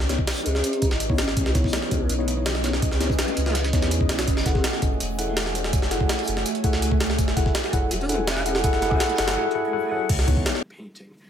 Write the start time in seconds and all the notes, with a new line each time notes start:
Already playing: C#2
0.00 snare
0.09 B3 D#4 E4 C#5, snare, closed hi-hat, tambourine
0.19 kick
0.27 snare, closed hi-hat, tambourine
0.37 closed hi-hat
0.46 C#2, closed hi-hat, tambourine
0.55 snare
0.64 closed hi-hat, tambourine
0.73 closed hi-hat
0.82 kick, closed hi-hat, tambourine
0.91 G#1, snare
1.00 closed hi-hat, tambourine
1.09 B3 D#4 E4 C#5, kick
1.18 snare, closed hi-hat, tambourine
1.28 snare
1.37 C#2, kick, closed hi-hat, tambourine
1.46 snare
1.55 B3 D#4 E4 C#5, kick, snare, closed hi-hat, tambourine
1.64 kick, snare
1.73 snare, closed hi-hat, tambourine
1.82 snare
1.91 C#2, kick, closed hi-hat, tambourine
2.09 B1, closed hi-hat, tambourine
2.19 B3 D#4 E4 C#5
2.28 closed hi-hat, tambourine
2.37 B3 D#4 E4 C#5
2.46 snare, closed hi-hat, open hi-hat
2.55 snare
2.64 B3 D#4 E4 C#5, snare, closed hi-hat, tambourine
2.73 snare
2.82 C#2, kick, closed hi-hat, tambourine
2.92 snare
3.00 B3 D#4 E4 C#5, snare, closed hi-hat, tambourine
3.10 kick
3.19 snare, closed hi-hat, tambourine
3.28 closed hi-hat
3.37 C#2, closed hi-hat, tambourine
3.46 snare
3.55 snare, closed hi-hat, tambourine
3.64 snare, tambourine
3.73 E2 B3 D#4 E4 C#5, kick, snare, closed hi-hat, tambourine
3.82 snare, tambourine
3.91 closed hi-hat, tambourine
4.01 kick
4.09 B1, snare, closed hi-hat, tambourine
4.19 snare, closed hi-hat
4.28 F#1, kick, closed hi-hat, tambourine
4.37 snare
4.46 E4 G#4 A4 F#5, kick, snare, closed hi-hat, tambourine
4.55 kick, snare
4.64 snare, closed hi-hat, tambourine
4.73 snare
4.82 F#1, kick, closed hi-hat, tambourine
5.00 E1, closed hi-hat, tambourine
5.19 E4 G#4 A4 F#5, closed hi-hat, tambourine
5.37 snare, closed hi-hat, open hi-hat
5.46 snare
5.55 closed hi-hat, tambourine
5.64 snare
5.73 F#1, kick, closed hi-hat, tambourine
5.82 snare
5.91 E4 G#4 A4 F#5, snare, closed hi-hat, tambourine
6.00 kick
6.09 snare, closed hi-hat, tambourine
6.19 closed hi-hat
6.28 F#1, closed hi-hat, tambourine
6.37 snare
6.46 closed hi-hat, tambourine
6.55 closed hi-hat
6.64 E4 G#4 A4 F#5, kick, closed hi-hat, tambourine
6.73 C#2, snare
6.82 closed hi-hat, tambourine
6.91 kick
7.00 snare, closed hi-hat, tambourine
7.10 snare
7.19 F#1, kick, closed hi-hat, tambourine
7.28 snare
7.37 E4 G#4 A4 F#5, kick, snare, closed hi-hat, tambourine
7.46 kick, snare
7.55 snare, closed hi-hat, tambourine
7.64 snare
7.73 F#1 E4 G#4 A4 F#5, kick, closed hi-hat, tambourine
7.91 E1, closed hi-hat, tambourine
8.09 E4 G#4 A4 F#5, closed hi-hat, tambourine
8.27 snare, closed hi-hat, open hi-hat
8.37 snare
8.46 E4 G#4 A4 F#5, closed hi-hat, tambourine
8.55 snare
8.64 F#1 E4 G#4 A4 F#5, kick, closed hi-hat, tambourine
8.73 snare
8.82 E4 G#4 A4 F#5, snare, closed hi-hat
8.91 kick
9.00 E4 G#4 A4 F#5, snare, closed hi-hat, tambourine
9.09 closed hi-hat
9.18 F#1 E4 G#4 A4 F#5, snare, closed hi-hat, tambourine
9.28 snare, closed hi-hat
9.37 E4 G#4 A4 F#5
9.55 E4 G#4 A4 F#5
9.73 E4 G#4 A4 F#5
9.91 E4 G#4 A4 F#5
10.09 C#2, kick, closed hi-hat, crash
10.19 snare
10.28 B3 D#4 E4 C#5, kick, closed hi-hat
10.37 kick
10.46 snare, closed hi-hat
10.55 snare